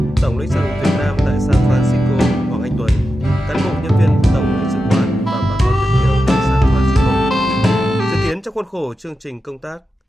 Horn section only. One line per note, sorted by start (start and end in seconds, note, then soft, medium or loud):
0.50 1.02 G3 medium
0.50 1.02 D4 medium
0.50 1.02 E4 loud
1.51 2.20 G3 medium
1.51 2.20 D4 medium
1.51 2.20 E4 medium
3.21 3.73 G3 medium
3.21 3.73 D4 medium
3.21 3.73 E4 medium
4.21 4.90 A3 medium
4.21 4.91 G4 medium
5.91 6.44 A3 medium
5.91 6.45 C4 medium
5.91 6.45 G4 medium
6.92 7.62 A3 medium
6.92 7.63 G4 medium